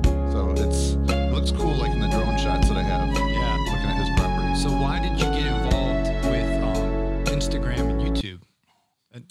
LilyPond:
<<
  \new Staff \with { instrumentName = "Violin section" } { \time 4/4 \key fis \minor \tempo 4 = 58 r4 eis''8 gis''4. b''8 a''8 | gis''8 gis''8 fis''8 e''4. r4 | }
  \new Staff \with { instrumentName = "Grand piano" } { \time 4/4 \key fis \minor cis'8 gis'8 cis''8 gis'8 cis''8 gis8 cis''8 eis'8 | fis8 cis'8 a'8 cis''8 cis'8 a'8 cis''8 cis'8 | }
  \new Staff \with { instrumentName = "Nylon-string guitar" } { \time 4/4 \key fis \minor <cis gis cis' eis' gis'>4. <cis' eis' gis'>8 <cis gis cis' eis' gis'>4. <cis' eis'>8 | <fis, cis e a cis' fis'>4. <e a cis' fis'>8 <fis, cis e a cis' fis'>4. <e a cis' fis'>8 | }
  \new Staff \with { instrumentName = "Analog synth pad" } { \clef bass \time 4/4 \key fis \minor << { <cis eis gis>1 | <fis e' a'>1 | } \\ { cis'1~ | cis'1 | } >> }
  \new Staff \with { instrumentName = "Sub bass" } { \clef bass \time 4/4 \key fis \minor cis,4. gis,,2 eis,,8 | fis,,8. gis,,8. fis,,4 fis,,4 a,,8 | }
  \new DrumStaff \with { instrumentName = "Drums" } \drummode { \time 4/4 <hh bd>8 hh8 <hh ss>8 hh8 hh8 <hh bd>8 <hh ss>8 hh8 | <hh bd>8 hh8 <hh ss>8 <hh bd>8 hh8 hh8 <hh ss>8 hh8 | }
>>